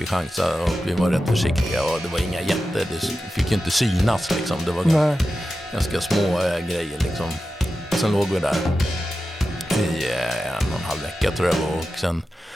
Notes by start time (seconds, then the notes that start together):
0.06 ride
0.37 ride
0.67 kick, snare
0.98 high tom
1.13 mid tom
1.28 mid tom
1.43 floor tom
1.58 kick, crash
1.88 ride
2.18 kick, ride
2.48 snare, ride
2.80 ride
3.10 ride
3.39 kick, ride
3.70 ride
3.99 kick, ride
4.30 snare, ride
4.59 ride
4.90 ride
5.20 kick, ride
5.51 ride
5.80 kick, ride
6.10 snare, ride
6.41 ride
6.70 ride
7.00 kick, ride
7.31 ride
7.61 kick, ride
7.92 snare, ride
8.22 ride
8.52 snare
8.65 floor tom
8.80 kick, ride, crash
9.11 ride
9.41 kick, ride
9.70 snare, ride
10.01 ride
10.31 ride
10.60 kick, ride
10.90 ride
11.21 kick, ride
11.52 snare, ride
11.82 ride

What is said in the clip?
vi chansa och vi var rätt försiktiga. Och det var inga jätte... Det fick ju inte synas liksom. Det var ganska, ganska små eh, grejer liksom. Och sen låg vi där i eh, en och en halv vecka tror jag var. Och sen